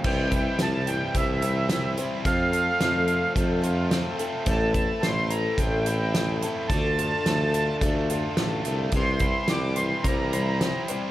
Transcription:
<<
  \new Staff \with { instrumentName = "Accordion" } { \time 4/4 \key c \mixolydian \tempo 4 = 108 g''4 a''8 g''8 e''4. r8 | f''2 r2 | a''4 c'''8 bes''8 g''4. r8 | a''2 r2 |
c'''4 d'''8 c'''8 bes''4. r8 | }
  \new Staff \with { instrumentName = "Twelve-string acoustic guitar" } { \time 4/4 \key c \mixolydian <c e g c' e' c''>4 <g c' e' c''>4 <g c' e' c''>8 <g c' e' c''>8 <g c' e' c''>8 <g c' e' c''>8 | <f a c' f' a'>4 <a c' f' a'>4 <a c' f' a'>8 <c' f' a'>8 <a c' f' a'>8 <c' f' a'>8 | <a, e a c' e' a'>4 <a c' e' a'>4 <a c' e' a'>8 <a c' e' a'>8 <a c' e' a'>8 <a c' e' a'>8 | <d a d' f' a'>4 <a d' f' a'>4 <a d' f' a'>8 <d' f' a'>8 <a d' f' a'>8 <d' f' a'>8 |
<c e g c' e' c''>4 <g c' e' c''>4 <g c' e' c''>8 <g c' e' c''>8 <g c' e' c''>8 <g c' e' c''>8 | }
  \new Staff \with { instrumentName = "Overdriven electric guitar" } { \time 4/4 \key c \mixolydian c8 e'8 g8 e8 g8 e'8 c'8 g8 | f,8 f'8 a8 f8 a8 f'8 c'8 a8 | a,8 e'8 a8 e8 a8 e'8 c'8 a8 | d8 f'8 a8 d8 a8 f'8 d'8 a8 |
c8 e'8 g8 e8 g8 e'8 c'8 g8 | }
  \new Staff \with { instrumentName = "Tuba" } { \clef bass \time 4/4 \key c \mixolydian c,4 c,4 c,2 | f,4 f,4 f,4. r8 | a,,4 a,,4 a,,2 | d,4 d,4 d,4 a,,8 c,8 |
c,4 c,4 c,4. r8 | }
  \new DrumStaff \with { instrumentName = "Drums" } \drummode { \time 4/4 <cymc bd>8 <hh bd>8 <hh sn>8 hh8 <hh bd>8 hh8 <hh sn>8 hh8 | <hh bd>8 hh8 <hh sn>8 hh8 <hh bd>8 hh8 <hh sn>8 hh8 | <hh bd>8 <hh bd>8 <hh sn>8 hh8 <hh bd>8 hh8 <hh sn>8 hh8 | <hh bd>8 hh8 <hh sn>8 hh8 <hh bd>8 hh8 <hh sn>8 hh8 |
<hh bd>8 <hh bd>8 <hh sn>8 hh8 <hh bd>8 hh8 <hh sn>8 hh8 | }
>>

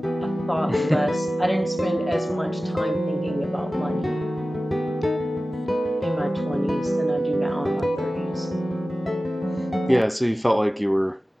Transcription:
\new Staff \with { instrumentName = "Nylon-string guitar" } { \time 6/8 \key e \minor \tempo 4. = 61 << { <b g'>4 <c' a'>16 <e' c''>16 <e' b'>4 <e' c''>8 | <fis' d''>4 <e' c''>4. <c' a'>8 | <a fis'>4 <b g'>8 <dis' a'>4 <dis' b'>8 | <e' c''>4 <e' b'>4. <b g'>16 <d' b'>16 |
<c' a'>4. <a' e''>4 <a' fis''>16 <b' g''>16 | } \\ { e16 g16 b16 g16 b16 g8 b16 g16 b16 g16 b16 | e16 fis16 a16 fis16 a16 fis8 a16 fis16 a16 fis16 a16 | dis16 a16 b16 a8 a8 b16 a16 b16 a16 b16 | e16 g16 b16 g16 b16 g8 b16 g16 b16 g16 b16 |
e16 fis16 c'16 fis16 c'16 fis8 c'16 fis16 c'16 fis16 c'16 | } >> }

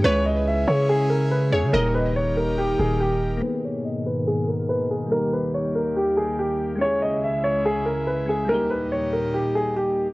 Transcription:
<<
  \new Staff \with { instrumentName = "Synth pluck" } { \time 4/4 \key gis \minor \tempo 4 = 142 b'2 r4. cis''8 | dis''4 r2. | r1 | r1 |
r1 | r1 | }
  \new Staff \with { instrumentName = "Grand piano" } { \time 4/4 \key gis \minor cis''8 dis''8 e''8 cis''8 gis'8 ais'8 b'8 gis'8 | ais'8 b'8 cis''8 ais'8 g'8 gis'8 g'4 | b'8 cis''8 dis''8 b'8 gis'8 ais'8 b'8 gis'8 | ais'8 b'8 cis''8 ais'8 g'8 gis'8 g'4 |
cis''8 dis''8 e''8 cis''8 gis'8 ais'8 b'8 gis'8 | ais'8 b'8 cis''8 ais'8 g'8 gis'8 g'4 | }
  \new Staff \with { instrumentName = "Synth keys" } { \time 4/4 \key gis \minor <gis cis' e' gis'>2.~ <gis cis' e' gis'>8 <gis cis' e' gis'>8 | <g ais dis' g'>1 | <ais b dis' gis'>1 | <g ais dis' g'>1 |
<gis cis' e' gis'>2.~ <gis cis' e' gis'>8 <gis cis' e' gis'>8 | <g ais dis' g'>1 | }
  \new Staff \with { instrumentName = "Analog synth pad" } { \clef bass \time 4/4 \key gis \minor << { <cis e' gis'>1 | <dis g' ais'>1 | <gis, b, ais'>1 | <dis, ais g'>1 |
<cis, gis e'>1 | <dis, g dis'>1 | } \\ { cis'1 | dis'1 | dis1~ | dis1 |
cis1 | ais,1 | } >> }
  \new Staff \with { instrumentName = "808-style bass" } { \clef bass \time 4/4 \key gis \minor cis,4. cis2 e,16 cis16 | dis,,2~ dis,,8 dis,,4. | r1 | r1 |
r1 | r1 | }
>>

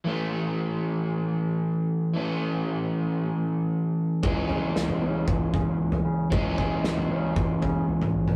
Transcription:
<<
  \new Staff \with { instrumentName = "Overdriven electric guitar" } { \clef bass \time 4/4 \key a \lydian \tempo 4 = 115 <e a cis'>1 | <e a cis'>1 | <e gis cis'>1 | <e gis cis'>1 | }
  \new Staff \with { instrumentName = "Picked electric bass" } { \clef bass \time 4/4 \key a \lydian r1 | r1 | cis,8 cis8 cis,8 cis8 cis,8 cis8 cis,8 cis8 | cis,8 cis8 cis,8 cis8 cis,8 cis8 cis,8 ais,,8 | }
  \new DrumStaff \with { instrumentName = "Drums" } \drummode { \time 4/4 r4 r4 r4 r4 | r4 r4 r4 r4 | <bd tomfh>8 tomfh8 sn16 tomfh8. <bd tomfh>8 <bd tomfh>8 r16 tomfh8. | <bd tomfh>8 <bd tomfh>8 sn16 tomfh8. <bd tomfh>8 <bd tomfh>8 r16 <tomfh toml>8 toml16 | }
>>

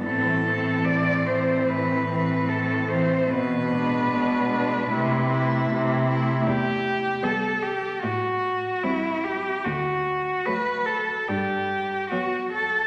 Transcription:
<<
  \new Staff \with { instrumentName = "Cello" } { \time 4/4 \key a \dorian \tempo 4 = 74 a'4 d''8 c''8 b'4 a'8 c''8 | b'2.~ b'8 r8 | g'4 a'8 g'8 fis'4 e'8 g'8 | fis'4 b'8 a'8 g'4 fis'8 a'8 | }
  \new Staff \with { instrumentName = "Cello" } { \time 4/4 \key a \dorian c'8 c'4 c'4 c'4 c'8 | r8 d'4 d'8 e'8 e'4 e'8 | r4 b4 r4 c'4 | r4 a4 r4 b4 | }
  \new Staff \with { instrumentName = "Cello" } { \clef bass \time 4/4 \key a \dorian e8 e4 e4 e4 e8 | r8 gis4 gis8 a8 a4 a8 | r4 g4 r4 g4 | r4 fis4 r4 fis4 | }
  \new Staff \with { instrumentName = "Cello" } { \clef bass \time 4/4 \key a \dorian a,4 a,4 a,4 a,4 | b,4 b,4 c4 c4 | e,4 r4 a,4 r4 | d,4 r4 g,4 r4 | }
>>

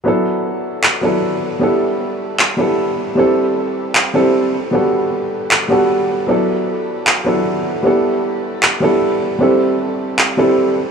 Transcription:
<<
  \new Staff \with { instrumentName = "Grand piano" } { \time 4/4 \key d \major \tempo 4 = 154 <fis b d' e' a'>2~ <fis b d' e' a'>8 <fis b d' e' a'>4. | <g b d' e' a'>2~ <g b d' e' a'>8 <g b d' e' a'>4. | <g c' d' e' a'>2~ <g c' d' e' a'>8 <g c' d' e' a'>4 r8 | <g b d' fis' a'>2~ <g b d' fis' a'>8 <g b d' fis' a'>4. |
<fis b d' e' a'>2~ <fis b d' e' a'>8 <fis b d' e' a'>4. | <g b d' e' a'>2~ <g b d' e' a'>8 <g b d' e' a'>4. | <g c' d' e' a'>2~ <g c' d' e' a'>8 <g c' d' e' a'>4 r8 | }
  \new DrumStaff \with { instrumentName = "Drums" } \drummode { \time 4/4 r4 r4 hc4 r4 | r4 r4 hc4 r4 | r4 r4 hc4 r4 | r4 r4 hc4 r4 |
r4 r4 hc4 r4 | r4 r4 hc4 r4 | r4 r4 hc4 r4 | }
>>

